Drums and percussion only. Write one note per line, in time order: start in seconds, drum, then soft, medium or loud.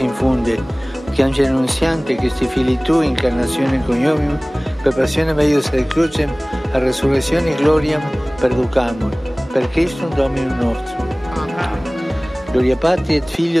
0.08 shaker medium
0.20 kick loud
0.20 claves medium
0.20 shaker medium
0.33 shaker medium
0.45 open hi-hat loud
0.58 claves medium
0.58 shaker medium
0.70 kick loud
0.70 shaker medium
0.83 shaker medium
0.94 open hi-hat loud
0.94 claves soft
1.07 shaker medium
1.19 kick loud
1.19 shaker medium
1.32 claves medium
1.32 shaker medium
1.44 open hi-hat loud
1.57 shaker medium
1.69 kick loud
1.69 clap loud
1.69 claves medium
1.69 shaker medium
1.82 shaker medium
1.94 open hi-hat loud
2.07 claves medium
2.07 shaker medium
2.18 kick loud
2.18 shaker medium
2.31 shaker medium
2.43 open hi-hat loud
2.43 claves medium
2.56 shaker medium
2.68 kick loud
2.68 shaker medium
2.81 claves medium
2.81 shaker medium
2.93 open hi-hat loud
3.06 shaker medium
3.18 kick loud
3.18 claves medium
3.18 shaker medium
3.31 shaker medium
3.42 open hi-hat loud
3.55 claves medium
3.55 shaker medium
3.67 kick loud
3.67 clap loud
3.67 shaker medium
3.80 shaker medium
3.92 open hi-hat loud
3.92 claves soft
4.05 shaker medium
4.17 kick loud
4.17 shaker medium
4.30 claves medium
4.30 shaker medium
4.42 open hi-hat loud
4.54 shaker medium
4.66 kick loud
4.66 claves medium
4.66 shaker medium
4.79 shaker medium
4.91 open hi-hat loud
5.04 claves medium
5.04 shaker medium
5.16 kick loud
5.16 shaker medium
5.29 shaker medium
5.41 open hi-hat loud
5.41 claves medium
5.54 shaker medium
5.65 kick loud
5.65 clap loud
5.65 shaker medium
5.78 claves medium
5.78 shaker medium
5.90 open hi-hat loud
6.03 shaker medium
6.15 kick loud
6.15 shaker medium
6.28 claves medium
6.28 shaker medium
6.40 open hi-hat loud
6.53 shaker medium
6.65 kick loud
6.65 claves medium
6.65 shaker medium
6.78 shaker medium
6.90 open hi-hat loud
7.02 claves medium
7.02 shaker medium
7.14 kick loud
7.14 shaker medium
7.27 shaker medium
7.39 open hi-hat loud
7.39 claves medium
7.52 shaker medium
7.64 kick loud
7.64 clap loud
7.64 shaker medium
7.77 claves medium
7.77 shaker medium
7.89 open hi-hat medium
8.02 shaker medium
8.13 kick loud
8.13 claves medium
8.13 shaker medium
8.26 shaker medium
8.38 open hi-hat loud
8.51 claves medium
8.51 shaker medium
8.63 kick loud
8.63 shaker medium
8.76 shaker medium
8.88 open hi-hat medium
8.88 claves medium
9.01 shaker medium
9.13 kick loud
9.13 shaker medium
9.26 claves medium
9.26 shaker medium
9.37 open hi-hat loud
9.50 shaker medium
9.62 kick loud
9.62 clap loud
9.62 claves medium
9.62 shaker medium
9.75 shaker medium
9.87 open hi-hat medium
10.00 claves medium
10.00 shaker medium
10.12 kick loud
10.12 shaker medium
10.25 shaker medium
10.37 open hi-hat loud
10.37 claves medium
10.50 shaker medium
10.61 kick loud
10.61 shaker medium
10.74 claves medium
10.74 shaker medium
10.86 open hi-hat medium
10.99 shaker medium
11.11 kick loud
11.11 claves medium
11.11 shaker medium
11.24 shaker medium
11.36 open hi-hat loud
11.49 claves medium
11.49 shaker medium
11.61 kick loud
11.61 clap loud
11.61 shaker medium
11.73 shaker medium
11.85 open hi-hat medium
11.85 claves medium
11.98 shaker medium
12.10 kick loud
12.10 shaker medium
12.23 claves medium
12.23 shaker medium
12.35 open hi-hat loud
12.48 shaker medium
12.60 kick loud
12.60 claves medium
12.60 shaker medium
12.73 shaker medium
12.85 open hi-hat medium
12.97 claves medium
12.97 shaker medium
13.09 kick loud
13.09 shaker medium
13.22 shaker medium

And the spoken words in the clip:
infunde, che angelo annunziante, che sti fili Tu, incarnazione coniovium, per passione meius et crucem, a resurrezione gloriam perducamur, per Christum Dominum nostrum. Amen. Gloria Patri et Filio